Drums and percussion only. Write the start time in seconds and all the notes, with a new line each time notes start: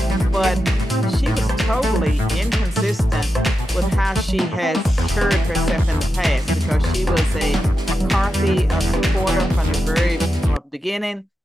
0.10 snare, closed hi-hat, low conga
0.20 kick, shaker
0.33 snare
0.44 open hi-hat, shaker
0.56 closed hi-hat, low conga
0.66 kick, snare, clap, shaker
0.79 snare, closed hi-hat
0.90 open hi-hat, shaker
1.03 closed hi-hat, low conga
1.13 kick, shaker
1.26 cross-stick, snare, closed hi-hat
1.37 open hi-hat, shaker
1.49 cross-stick, closed hi-hat
1.60 kick, snare, clap, shaker
1.73 closed hi-hat
1.82 open hi-hat, shaker
1.96 cross-stick, closed hi-hat, low conga
2.06 kick, open hi-hat
2.19 closed hi-hat
2.29 snare, open hi-hat, shaker
2.42 closed hi-hat
2.52 kick, clap, shaker
2.65 closed hi-hat
2.76 open hi-hat, low conga
2.88 closed hi-hat
2.99 kick, shaker
3.12 cross-stick, snare, closed hi-hat
3.22 open hi-hat, shaker
3.35 cross-stick, closed hi-hat
3.45 kick, snare, clap, shaker
3.58 closed hi-hat
3.69 snare, open hi-hat, shaker
3.82 closed hi-hat, low conga
3.92 kick, shaker
4.05 snare, closed hi-hat
4.15 kick, open hi-hat, shaker
4.28 closed hi-hat, low conga
4.39 snare
4.75 snare
4.85 kick, crash, shaker
4.97 cross-stick, snare, closed hi-hat
5.08 open hi-hat, shaker
5.21 cross-stick, snare, closed hi-hat
5.32 kick, snare, clap, shaker
5.44 closed hi-hat
5.55 open hi-hat, shaker
5.68 cross-stick, snare, closed hi-hat, low conga
5.78 kick, open hi-hat
5.91 closed hi-hat
6.01 open hi-hat, shaker
6.14 closed hi-hat
6.24 kick, snare, clap, shaker
6.37 snare, closed hi-hat
6.48 open hi-hat, low conga, shaker
6.60 snare, closed hi-hat
6.71 kick, shaker
6.84 cross-stick, snare, closed hi-hat
6.94 open hi-hat, shaker
7.07 cross-stick, snare, closed hi-hat
7.17 kick, snare, clap, shaker
7.31 closed hi-hat
7.41 snare, open hi-hat, shaker
7.54 snare, closed hi-hat, low conga
7.64 kick, shaker
7.77 snare
7.88 open hi-hat, shaker
8.00 closed hi-hat, low conga
8.11 kick, snare, clap, shaker
8.24 snare, closed hi-hat
8.34 open hi-hat, shaker
8.47 closed hi-hat, low conga
8.57 kick, shaker
8.70 cross-stick, snare, closed hi-hat
8.81 open hi-hat, shaker
8.93 cross-stick, snare, closed hi-hat
9.04 kick, snare, clap, shaker
9.17 closed hi-hat
9.27 open hi-hat, shaker
9.40 cross-stick, snare, closed hi-hat, low conga
9.50 kick, open hi-hat
9.64 closed hi-hat
9.74 open hi-hat, shaker
9.87 closed hi-hat
9.96 kick, snare, clap, shaker
10.10 snare, closed hi-hat
10.20 open hi-hat, low conga, shaker
10.33 snare, closed hi-hat
10.43 kick, shaker